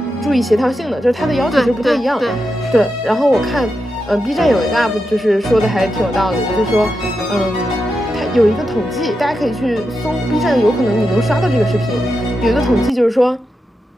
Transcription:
<<
  \new Staff \with { instrumentName = "Violin section" } { \time 3/4 \key b \major \tempo 4 = 170 gis''4 fis''4 r4 | dis''8 fis''8 fis''8 ais''8 gis''8 fis''8 | e''2. | dis''8 fis''8 fis''8 ais''8 gis''8 fis''8 |
dis''2. | dis''8 fis''8 fis''8 ais''8 gis''8 fis''8 | ais''8 cis'''8 cis'''8 e'''8 dis'''8 cis'''8 | b''8 fis''8 gis''8 e''8 dis''8 cis''8 |
b'2~ b'8 r8 | dis''8 fis''8 fis''8 ais''8 gis''8 fis''8 | e''2. | dis''8 fis''8 fis''8 ais''8 gis''8 fis''8 | }
  \new Staff \with { instrumentName = "Violin section" } { \time 3/4 \key b \major << { gis'4 fis'4 r4 | b'8 r2 r8 | cis''8 r2 r8 | b'8 r2 r8 |
b'8 r2 r8 | b'8 b'8 b'8 b'8 b'8 b'8 | cis''8 cis''8 cis''8 cis''8 cis''8 cis''8 | b'4 b'4 ais'4 |
b'2~ b'8 r8 | b'2. | cis''2. | b'2. | } \\ { r2. | fis'8 r2 r8 | fis'8 r2 r8 | fis'8 r2 r8 |
fis'8 r2 r8 | fis'8 fis'8 fis'8 fis'8 fis'8 fis'8 | fis'8 fis'8 fis'8 fis'8 fis'8 fis'8 | fis'4 gis'4 fis'4 |
fis'2~ fis'8 r8 | fis'2.~ | fis'2. | fis'2. | } >> }
  \new Staff \with { instrumentName = "Viola section" } { \time 3/4 \key b \major << { cis'4 cis'4. r8 | dis'8 r2 r8 | cis'8 r2 r8 | dis'8 r2 r8 |
dis'8 r2 r8 | dis'8 dis'8 dis'8 dis'8 dis'8 dis'8 | e'8 e'8 e'8 e'8 e'8 e'8 | dis'4 e'8 dis'8 cis'4 |
dis'2~ dis'8 r8 | dis'2. | cis'2. | dis'2. | } \\ { ais4 ais4. r8 | fis8 r2 r8 | fis8 r2 r8 | fis8 r2 r8 |
fis8 r2 r8 | fis8 fis8 fis8 fis8 fis8 fis8 | fis8 fis8 fis8 fis8 fis8 fis8 | b4 b4 fis4 |
fis2~ fis8 r8 | fis2.~ | fis2. | fis2. | } >> }
  \new Staff \with { instrumentName = "Cello section" } { \clef bass \time 3/4 \key b \major gis4 fis4 r4 | b,4 r2 | ais,4 r2 | b,4 r2 |
dis4 r2 | b,8 b,8 b,8 b,8 b,8 b,8 | ais,8 ais,8 ais,8 ais,8 ais,8 ais,8 | b,4 e,4 fis,4 |
b,2~ b,8 r8 | b,2. | ais,2. | b,2. | }
  \new Staff \with { instrumentName = "Double bass section" } { \clef bass \time 3/4 \key b \major fis,2~ fis,8 r8 | b,,4 r2 | ais,,4 r2 | b,,4 r2 |
dis,4 r2 | b,,8 b,,8 b,,8 b,,8 b,,8 b,,8 | ais,,8 ais,,8 ais,,8 ais,,8 ais,,8 ais,,8 | b,,4 e,,4 fis,,4 |
b,,2~ b,,8 r8 | b,,2. | ais,,2. | b,,2. | }
>>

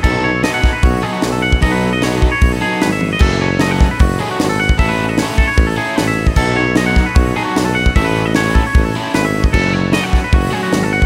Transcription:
<<
  \new Staff \with { instrumentName = "Clean electric guitar" } { \time 4/4 \key b \mixolydian \tempo 4 = 152 a'8 cis''8 dis''16 fis''8 b'16 fis'8 gis'16 fis'8 a'16 fis''8 | dis''16 b'8 dis''16 cis''8 a'16 cis''8 a'16 gis'8 b'16 e''8 dis''16 | a'8 cis''8 dis''16 fis''8 b'16 fis'8 gis'16 fis'8 a'16 fis''8 | e''16 b'8 dis''16 cis''8 a'16 cis''8 a'16 gis'8 b'16 e''8 dis''16 |
a'8 cis''8 dis''16 fis''8 b'16 fis'8 gis'16 fis'8 a'16 fis''8 | e''16 b'8 dis''16 cis''8 a'16 cis''8 a'16 gis'8 b'16 e''8 dis''16 | a'8 cis''8 dis''16 fis''8 b'16 fis'8 gis'16 fis'8 a'16 fis''8 | }
  \new Staff \with { instrumentName = "Overdriven electric guitar" } { \time 4/4 \key b \mixolydian <fis b dis' a'>8 r8 <fis b dis' a'>8 r4 <fis b dis' a'>8 r4 | <fis b dis' a'>8 r8 <fis b dis' a'>8 r4 <fis b dis' a'>8 r4 | <fis a cis' a'>8 r8 <fis a cis' a'>8 r4 <fis a cis' a'>8 r4 | <a cis' e' a'>8 r8 <a cis' e' a'>8 r4 <a cis' e' a'>8 r4 |
<fis b dis' a'>8 r8 <fis b dis' a'>8 r4 <fis b dis' a'>8 r4 | <a cis' e' a'>8 r8 <a cis' e' a'>8 r4 <a cis' e' a'>8 r4 | <fis a cis' fis'>8 r8 <fis a cis' fis'>8 r4 <fis a cis' fis'>8 r4 | }
  \new Staff \with { instrumentName = "Tuba" } { \clef bass \time 4/4 \key b \mixolydian b,,4. r8 b,,8 r8 b,,4 | b,,2 b,,8 r8 gis,,4 | fis,,2 fis,,8 r8 gis,,4 | a,,4. r8 a,,8 r8 a,,4 |
b,,2 b,,8 r8 b,,4 | a,,2 a,,8 r8 gis,,4 | fis,,4. r8 fis,,8 r8 gis,,4 | }
  \new DrumStaff \with { instrumentName = "Drums" } \drummode { \time 4/4 <cymc bd>4 <hho sn>8 <bd sn>8 <hho bd>4 <hho sn>16 sn8 bd16 | <hho bd>4 <hho sn>8 bd8 <hho bd>4 <hho sn>16 sn16 tommh8 | <cymc bd>4 <hho sn>8 <bd sn>8 <hho bd>4 <hho sn>16 sn8 bd16 | <hho bd>4 <hho sn>8 bd8 <hho bd>4 <hho sn>16 sn8 bd16 |
<cymc bd>4 <hho sn>8 <bd sn>8 <hho bd>4 <hho sn>16 sn8 bd16 | <hho bd>4 <hho sn>8 bd8 <hho bd>4 <hho sn>16 sn8 bd16 | <cymc bd>4 <hho sn>8 <bd sn>8 <hho bd>4 <hho sn>16 sn8 bd16 | }
>>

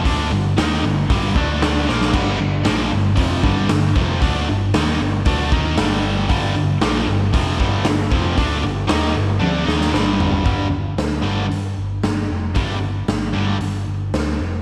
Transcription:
<<
  \new Staff \with { instrumentName = "Distorted electric guitar" } { \clef bass \time 4/4 \key g \minor \tempo 4 = 115 <d a d'>8 <g, d>8 <ees bes ees'>8 <g, d>8 <g, d g>8 <d a d'>4 <bes, f bes>8 | <g, d g>8 <g, d>8 <bes, f bes>8 <g, d>8 <f, c f>8 <g, d g>8 <g, d>8 <f, c f>8 | <d a d'>8 <g, d>8 <ees bes ees'>8 <g, d>8 <d a d'>8 <ees bes ees'>8 <g, d g>4 | <g, d g>8 <g, d>8 <bes, f bes>8 <g, d>8 <f, c f>8 <g, d g>8 <g, d>8 <f, c f>8 |
<d a d'>8 <g, d>8 <ees bes ees'>8 <g, d>8 <d a d'>8 <ees bes ees'>8 <g, d g>4 | <g, d g>8 r4 <g, d g>8 r2 | <g, d g>8 r4 <g, d g>8 r2 | }
  \new Staff \with { instrumentName = "Picked electric bass" } { \clef bass \time 4/4 \key g \minor d,8 g,,8 ees,8 g,,8 g,,8 d,4 bes,,8 | g,,8 g,,8 bes,,8 g,,8 f,,8 g,,8 g,,8 f,,8 | d,8 g,,8 ees,8 g,,8 d,8 ees,8 g,,4 | g,,8 g,,8 bes,,8 g,,8 f,,8 g,,8 g,,8 f,,8 |
d,8 g,,8 ees,8 g,,8 d,8 ees,8 g,,4 | g,,8 g,,8 d,8 g,,8 g,8 g,,8 g,,8 f,,8 | g,,4 g,,8 g,,8 g,,8 g,,8 d,8 f,,8 | }
  \new DrumStaff \with { instrumentName = "Drums" } \drummode { \time 4/4 <hho bd>4 <hho sn>4 <hho bd>8 bd8 <hho sn>8 sn16 sn16 | <cymc bd>4 <hho sn>4 <hho bd>8 bd8 <hho sn>8 bd8 | <hho bd>4 <hho sn>4 <hho bd>8 bd8 <hho sn>4 | <hho bd>4 <hho sn>4 <hho bd>8 bd8 <hho sn>8 bd8 |
<hho bd>4 <hho sn>4 tommh8 sn16 sn16 sn8 tomfh16 tomfh16 | <hho bd>4 <hho sn>4 hho4 <hho sn>4 | <hho bd>4 <hho sn>4 hho4 <hho sn>4 | }
>>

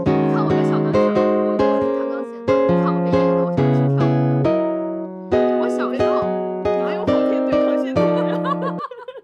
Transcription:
\new Staff \with { instrumentName = "Nylon-string guitar" } { \time 4/4 \key aes \mixolydian \tempo 4 = 137 << { <aes des' ges'>4 <aes des' ges'>4 <ees' ges' c''>8 <ees' ges' c''>4 <des' aes' c''>8~ | \key bes \minor <des' aes' c''>4 r8 <des' aes' c''>4. <des' aes' c''>8 r8 | <ces' fes' aes'>8 r8 <ces' fes' aes'>4 <e' bes' ees''>4. r8 | <fis' gis' dis''>4. <fis' gis' dis''>4. <fis' gis' dis''>4 |
<ees' bes' d''>4 <ees' bes' d''>8 r8 <ees' a' d''>2 | } \\ { ees2 aes2 | bes2 f2 | des2 ges2 | b2 fis2 |
c'2 f2 | } >> }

